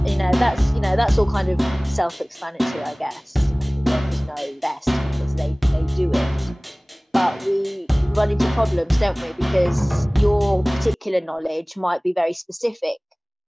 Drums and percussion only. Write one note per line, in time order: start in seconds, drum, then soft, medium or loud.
0.07 closed hi-hat medium
0.33 snare loud
0.33 closed hi-hat medium
0.58 kick medium
0.58 closed hi-hat medium
0.83 closed hi-hat medium
1.08 kick medium
1.08 closed hi-hat medium
1.34 closed hi-hat soft
1.59 snare loud
1.59 closed hi-hat medium
1.84 closed hi-hat medium
2.09 closed hi-hat medium
2.35 closed hi-hat medium
2.60 snare medium
2.60 closed hi-hat medium
2.85 closed hi-hat medium
3.11 closed hi-hat medium
3.36 kick loud
3.36 closed hi-hat medium
3.61 closed hi-hat medium
3.86 snare medium
3.86 closed hi-hat medium
4.11 closed hi-hat medium
4.36 closed hi-hat medium
4.62 closed hi-hat medium
4.87 snare medium
4.87 closed hi-hat medium
5.12 closed hi-hat medium
5.37 closed hi-hat soft
5.62 kick loud
5.62 closed hi-hat medium
5.88 closed hi-hat soft
6.13 snare medium
6.13 closed hi-hat medium
6.38 closed hi-hat medium
6.64 closed hi-hat medium
6.89 closed hi-hat medium
7.14 snare medium
7.14 closed hi-hat medium
7.40 closed hi-hat medium
7.64 closed hi-hat medium
7.89 kick loud
7.89 closed hi-hat medium
8.15 closed hi-hat medium
8.40 snare loud
8.40 closed hi-hat medium
8.65 closed hi-hat medium
8.90 kick loud
8.90 snare soft
8.90 closed hi-hat medium
9.15 snare soft
9.15 closed hi-hat medium
9.40 snare soft
9.65 high tom medium
9.78 mid tom medium
9.90 mid tom medium
10.16 kick medium
10.16 closed hi-hat medium
10.41 closed hi-hat medium
10.66 snare medium
10.66 closed hi-hat medium
10.91 closed hi-hat medium